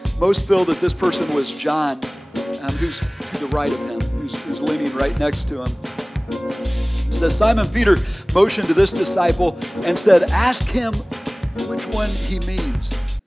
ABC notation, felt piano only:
X:1
M:4/4
L:1/16
Q:1/4=91
K:Bbm
V:1 name="Felt piano"
[B,DGd]6 [B,DGd]4- [B,DGd] z3 [B,DGd] z | z6 [B,DFc]4- [B,DFc] [B,DFc]4- [B,DFc]- | [B,DFc]6 [B,DFc]4- [B,DFc] [B,DFc]4- [B,DFc] | z6 [B,DGd]4- [B,DGd] [B,DGd]4- [B,DGd]- |
[B,DGd]6 [B,DGd]4- [B,DGd] z4 z |]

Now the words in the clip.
most feel that this person was John, um, who's to the right of him, who's, who's leaning right next to him. It says, Simon Peter motioned to this disciple and said, Ask him which one he means.